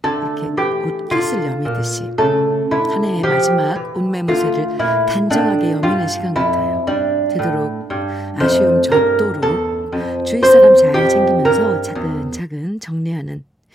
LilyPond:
<<
  \new Staff \with { instrumentName = "Lute" } { \time 4/4 \key d \minor \tempo 4 = 58 a'8 g'8 f'4 a'8 e'8 g'4 | f'8 e'8 d'8 f'8 e'8 d'4. | c''8 bes'8 a'4 c''8 g'8 bes'4 | }
  \new Staff \with { instrumentName = "Lute" } { \clef bass \time 4/4 \key d \minor << { a2 a2 | a1 | a2 c'2 | } \\ { d8 e8 d8 bes,8 cis8 d8 f8 e8 | d8 bes,8 a,8 g,8 f,8 g,8 a,8 g,8 | f,8 g,8 e,8 f,8 e,8 f,8 g,8 e,8 | } >> }
>>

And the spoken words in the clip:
이렇게 옷깃을 여미듯이 한 해의 마지막 옷매무새를 단정하게 여미는 시간 같아요. 되도록 아쉬움 적도록 주위 사람 잘 챙기면서 차근차근 정리하는